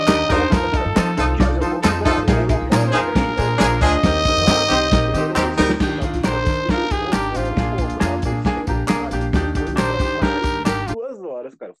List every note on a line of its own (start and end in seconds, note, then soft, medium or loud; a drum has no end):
0.00 0.34 D#5 loud
0.07 0.25 D#2 medium
0.07 0.15 G3 medium
0.07 0.21 D4 medium
0.07 0.21 D#4 medium
0.07 0.15 D#4 loud
0.07 0.21 G4 medium
0.07 0.22 G4 loud
0.07 0.15 A#4 loud
0.07 0.21 A#4 medium
0.07 0.22 A#4 medium
0.07 snare loud
0.07 clap loud
0.07 closed hi-hat medium
0.07 tambourine loud
0.29 0.47 E2 loud
0.29 0.44 G3 medium
0.29 0.43 D4 loud
0.29 0.43 D#4 medium
0.29 0.44 D#4 loud
0.29 0.43 G4 medium
0.29 0.43 A#4 loud
0.29 0.44 A#4 loud
0.29 0.55 C5 medium
0.29 kick medium
0.29 snare soft
0.29 closed hi-hat medium
0.29 tambourine medium
0.50 0.77 F2 loud
0.50 0.64 D#4 medium
0.50 0.64 F4 medium
0.50 0.65 A4 medium
0.50 0.79 A#4 loud
0.50 0.65 C5 loud
0.50 kick loud
0.50 snare loud
0.50 closed hi-hat medium
0.50 tambourine medium
0.72 0.86 D#4 medium
0.72 0.87 F4 medium
0.72 0.87 A4 medium
0.72 0.87 D#5 medium
0.72 kick medium
0.72 closed hi-hat medium
0.77 1.42 A4 medium
0.85 0.94 G2 loud
0.95 1.14 F3 loud
0.95 1.09 C4 medium
0.95 1.09 D#4 medium
0.95 1.10 D#4 medium
0.95 1.09 F4 medium
0.95 1.09 A4 medium
0.95 1.10 A4 loud
0.95 1.10 C5 medium
0.95 snare loud
0.95 clap loud
0.95 closed hi-hat medium
0.95 tambourine loud
1.17 1.35 C2 loud
1.17 1.25 F3 medium
1.17 1.31 D#4 loud
1.17 1.25 D#4 loud
1.17 1.31 F4 medium
1.17 1.31 A4 medium
1.17 1.25 A4 loud
1.17 1.31 C5 loud
1.17 closed hi-hat medium
1.17 tambourine medium
1.39 1.57 C2 loud
1.39 1.53 D#4 medium
1.39 1.53 F4 medium
1.39 1.54 A4 medium
1.39 1.53 D5 loud
1.39 kick medium
1.39 snare loud
1.39 closed hi-hat medium
1.39 tambourine soft
1.60 1.71 F3 medium
1.60 1.80 F3 medium
1.60 1.75 D#4 medium
1.60 1.71 D#4 medium
1.60 1.75 F4 medium
1.60 1.75 A4 medium
1.60 1.71 A4 medium
1.60 1.75 C5 loud
1.60 closed hi-hat medium
1.60 tambourine medium
1.83 2.10 F2 medium
1.83 1.90 F3 loud
1.83 1.97 C4 medium
1.83 1.90 D#4 loud
1.83 1.97 D#4 medium
1.83 1.98 D#4 medium
1.83 1.97 F4 medium
1.83 1.90 A4 loud
1.83 1.97 A4 medium
1.83 1.98 A4 loud
1.83 1.98 C5 loud
1.83 snare loud
1.83 clap loud
1.83 closed hi-hat medium
1.83 tambourine loud
2.05 2.20 F3 loud
2.05 2.19 D#4 medium
2.05 2.19 D#4 loud
2.05 2.19 F4 loud
2.05 2.19 A4 loud
2.05 2.19 C5 loud
2.05 kick medium
2.05 snare soft
2.05 closed hi-hat medium
2.05 tambourine medium
2.17 2.26 G2 loud
2.27 2.53 A#1 loud
2.27 2.90 A#2 medium
2.27 2.41 D#4 loud
2.27 2.41 F4 loud
2.27 2.42 G#4 loud
2.27 2.42 A#4 loud
2.27 kick loud
2.27 snare loud
2.27 closed hi-hat loud
2.27 tambourine medium
2.49 2.63 D#4 medium
2.49 2.63 F4 medium
2.49 2.63 G#4 medium
2.49 2.64 A#4 loud
2.49 kick medium
2.49 closed hi-hat medium
2.49 tambourine soft
2.61 2.70 C2 medium
2.71 2.89 A#2 loud
2.71 2.85 D#4 medium
2.71 2.86 D#4 medium
2.71 2.85 F4 medium
2.71 2.86 G#4 medium
2.71 2.85 A#4 loud
2.71 2.86 A#4 medium
2.71 snare loud
2.71 clap loud
2.71 closed hi-hat medium
2.71 tambourine loud
2.87 2.98 C5 medium
2.92 3.00 F3 loud
2.92 3.00 D#4 medium
2.92 3.07 D#4 loud
2.92 3.07 F4 medium
2.92 3.00 G#4 loud
2.92 3.07 G#4 medium
2.92 3.82 A#4 medium
2.92 3.08 C5 loud
2.92 closed hi-hat medium
2.92 tambourine medium
3.15 3.33 A#1 loud
3.15 3.79 A#2 medium
3.15 3.30 D4 medium
3.15 3.30 F4 medium
3.15 3.30 G#4 medium
3.15 3.30 A#4 medium
3.15 kick medium
3.15 snare loud
3.15 closed hi-hat medium
3.15 tambourine soft
3.37 3.56 A#2 loud
3.37 3.47 F3 medium
3.37 3.47 D4 medium
3.37 3.52 D4 medium
3.37 3.52 F4 medium
3.37 3.47 G#4 medium
3.37 3.52 G#4 medium
3.37 3.52 C5 medium
3.37 closed hi-hat medium
3.37 tambourine medium
3.58 3.78 A#1 medium
3.58 3.66 F3 loud
3.58 3.66 D4 loud
3.58 3.73 D4 medium
3.58 3.74 D4 medium
3.58 3.74 F4 medium
3.58 3.66 G#4 loud
3.58 3.73 G#4 medium
3.58 3.74 G#4 medium
3.58 3.73 A#4 medium
3.58 3.74 C5 loud
3.58 snare loud
3.58 clap loud
3.58 closed hi-hat medium
3.58 tambourine loud
3.81 3.99 D2 medium
3.81 3.96 F3 medium
3.81 3.96 D4 medium
3.81 3.95 D4 loud
3.81 3.95 F4 medium
3.81 3.95 G#4 loud
3.81 3.96 G#4 medium
3.81 3.96 C5 loud
3.81 5.55 D#5 loud
3.81 kick medium
3.81 snare soft
3.81 closed hi-hat medium
3.81 tambourine medium
4.03 4.30 D#2 loud
4.03 4.67 D#3 medium
4.03 4.18 C4 loud
4.03 4.18 D#4 medium
4.03 4.18 G4 medium
4.03 4.18 A#4 loud
4.03 kick loud
4.03 snare loud
4.03 closed hi-hat loud
4.03 tambourine medium
4.25 4.40 C4 medium
4.25 4.40 D#4 medium
4.25 4.40 G4 medium
4.25 4.41 A#4 medium
4.25 kick medium
4.25 closed hi-hat medium
4.25 tambourine soft
4.37 4.46 F2 medium
4.47 4.65 G2 loud
4.47 4.61 C4 medium
4.47 4.62 C4 medium
4.47 4.62 D#4 medium
4.47 4.62 G4 medium
4.47 4.62 A#4 loud
4.47 4.63 A#4 loud
4.47 snare loud
4.47 clap loud
4.47 closed hi-hat medium
4.47 tambourine loud
4.68 4.87 C2 loud
4.68 4.76 D#3 medium
4.68 4.76 C4 medium
4.68 4.84 C4 loud
4.68 4.84 D#4 loud
4.68 4.76 G4 loud
4.68 4.84 G4 loud
4.68 4.85 C5 loud
4.68 closed hi-hat medium
4.68 tambourine medium
4.92 5.09 A#1 loud
4.92 5.06 C4 medium
4.92 5.06 D#4 medium
4.92 5.06 G4 medium
4.92 5.06 A#4 loud
4.92 kick medium
4.92 snare loud
4.92 closed hi-hat medium
4.92 tambourine soft
5.13 5.23 D#3 medium
5.13 5.31 D#3 medium
5.13 5.23 C4 medium
5.13 5.29 C4 medium
5.13 5.29 D#4 medium
5.13 5.23 G4 medium
5.13 5.29 G4 medium
5.13 closed hi-hat medium
5.13 tambourine medium
5.17 5.29 C5 loud
5.34 5.53 D#2 loud
5.34 5.42 D#3 loud
5.34 5.42 C4 loud
5.34 5.49 C4 medium
5.34 5.50 C4 medium
5.34 5.50 D#4 medium
5.34 5.42 G4 loud
5.34 5.50 G4 medium
5.34 5.50 A#4 medium
5.34 snare medium
5.34 clap loud
5.34 tambourine loud
5.38 5.51 C5 loud
5.57 5.76 D2 medium
5.57 5.72 G3 medium
5.57 5.72 C4 loud
5.57 5.71 D#4 medium
5.57 5.72 D#4 loud
5.57 5.72 G4 loud
5.57 5.71 A#4 loud
5.57 5.72 A#4 loud
5.57 snare medium
5.57 tambourine medium
5.70 snare medium
5.80 6.06 D#2 medium
5.80 6.43 D#3 medium
5.80 5.94 D4 loud
5.80 5.94 D#4 medium
5.80 5.95 G4 loud
5.80 kick medium
5.80 snare loud
5.80 crash medium
5.80 tambourine soft
6.01 6.16 D4 medium
6.01 6.16 D#4 medium
6.01 6.16 F4 medium
6.01 kick medium
6.01 closed hi-hat medium
6.01 tambourine soft
6.13 6.22 C2 medium
6.13 closed hi-hat medium
6.24 6.42 A#1 medium
6.24 6.38 D4 medium
6.24 6.38 D#4 medium
6.24 6.38 G4 medium
6.24 6.38 A#4 medium
6.24 6.72 C5 loud
6.24 snare loud
6.24 clap medium
6.24 tambourine medium
6.46 6.64 D#3 medium
6.46 6.60 D4 medium
6.46 6.61 D#4 medium
6.46 6.61 A#4 medium
6.46 kick medium
6.46 closed hi-hat medium
6.46 tambourine medium
6.69 6.83 D4 medium
6.69 6.83 D#4 medium
6.69 6.84 F4 loud
6.69 6.93 A#4 loud
6.69 kick medium
6.69 snare medium
6.69 tambourine soft
6.81 muted upright bass stroke soft
6.90 7.08 D#2 medium
6.90 7.05 D4 medium
6.90 7.05 D#4 medium
6.90 7.05 G4 medium
6.90 7.14 G#4 medium
6.90 kick medium
6.90 closed hi-hat medium
6.90 tambourine medium
7.12 7.30 G#1 medium
7.12 7.26 D4 medium
7.12 7.27 D4 medium
7.12 7.27 D#4 medium
7.12 7.38 G4 medium
7.12 7.27 G4 medium
7.12 7.27 A#4 medium
7.12 snare loud
7.12 clap loud
7.12 tambourine loud
7.35 7.52 A1 medium
7.35 7.49 D4 medium
7.35 7.49 D#4 medium
7.35 8.24 F4 medium
7.35 7.50 G4 medium
7.35 snare soft
7.35 closed hi-hat medium
7.35 tambourine medium
7.45 closed hi-hat soft
7.56 7.82 A#1 medium
7.56 8.20 A#2 medium
7.56 7.71 A#3 medium
7.56 7.71 D4 medium
7.56 7.71 G#4 medium
7.56 kick loud
7.56 snare loud
7.56 tambourine soft
7.78 7.93 A#3 medium
7.78 7.93 D4 medium
7.78 7.94 G#4 medium
7.78 kick medium
7.78 closed hi-hat medium
7.78 tambourine soft
7.90 7.99 D2 medium
7.90 closed hi-hat medium
8.00 8.19 F2 medium
8.00 8.15 A#3 medium
8.00 8.14 D4 medium
8.00 8.15 D4 medium
8.00 8.16 F4 medium
8.00 8.14 G#4 medium
8.00 8.15 A#4 medium
8.00 snare loud
8.00 clap medium
8.00 tambourine medium
8.22 8.40 A#2 loud
8.22 8.37 A#3 medium
8.22 8.38 D4 medium
8.22 kick medium
8.22 closed hi-hat medium
8.22 tambourine medium
8.26 8.38 G#4 medium
8.45 8.59 A#3 loud
8.45 8.59 D4 loud
8.45 8.59 G#4 loud
8.45 kick medium
8.45 snare medium
8.45 tambourine soft
8.57 muted upright bass stroke soft
8.67 8.85 A#1 medium
8.67 8.81 A#3 medium
8.67 8.81 D4 medium
8.67 8.81 G4 medium
8.67 8.88 A#5 medium
8.67 kick medium
8.67 closed hi-hat medium
8.67 tambourine medium
8.87 9.07 C2 medium
8.87 9.03 A#3 medium
8.87 9.02 D4 medium
8.87 9.03 D4 medium
8.87 9.02 G#4 loud
8.87 9.03 A#4 medium
8.87 9.00 G#5 medium
8.87 snare loud
8.87 clap loud
8.87 tambourine loud
9.01 9.32 F5 medium
9.11 9.29 A#1 medium
9.11 9.25 A#3 medium
9.11 9.25 D4 medium
9.11 9.26 G4 loud
9.11 snare soft
9.11 closed hi-hat medium
9.11 tambourine medium
9.21 closed hi-hat soft
9.33 9.59 D#2 loud
9.33 9.96 D#3 medium
9.33 9.48 D4 loud
9.33 9.48 D#4 loud
9.33 9.48 G4 loud
9.33 kick loud
9.33 snare loud
9.33 tambourine soft
9.55 9.69 D4 medium
9.55 9.69 D#4 medium
9.55 9.69 G4 loud
9.55 kick medium
9.55 closed hi-hat medium
9.55 tambourine soft
9.67 9.75 C2 medium
9.67 closed hi-hat medium
9.76 9.95 A#1 medium
9.76 9.90 D4 medium
9.76 9.91 D4 medium
9.76 9.91 D#4 medium
9.76 9.91 G4 medium
9.76 9.92 G4 medium
9.76 9.91 A#4 medium
9.76 10.24 C5 loud
9.76 snare loud
9.76 clap medium
9.76 tambourine loud
9.99 10.17 D#3 medium
9.99 10.13 D4 medium
9.99 10.14 D#4 medium
9.99 10.14 G4 medium
9.99 kick medium
9.99 closed hi-hat medium
9.99 tambourine medium
10.22 10.35 D4 loud
10.22 10.35 D#4 medium
10.22 10.35 G4 loud
10.22 10.65 A#4 loud
10.22 kick medium
10.22 snare medium
10.22 tambourine soft
10.32 muted upright bass stroke soft
10.43 10.61 D#2 medium
10.43 10.57 D4 medium
10.43 10.57 D#4 medium
10.43 10.57 G4 medium
10.43 kick medium
10.43 closed hi-hat medium
10.43 tambourine medium
10.65 10.83 G#1 medium
10.65 10.79 D4 medium
10.65 10.79 D#4 medium
10.65 10.89 G4 medium
10.65 10.80 G4 medium
10.65 10.80 A#4 medium
10.65 snare loud
10.65 clap loud
10.65 tambourine loud
10.87 10.95 A1 medium
10.87 10.95 D4 medium
10.87 10.95 D#4 medium
10.87 10.95 F4 medium
10.87 10.95 G4 medium
10.87 snare soft
10.87 closed hi-hat medium
10.87 tambourine medium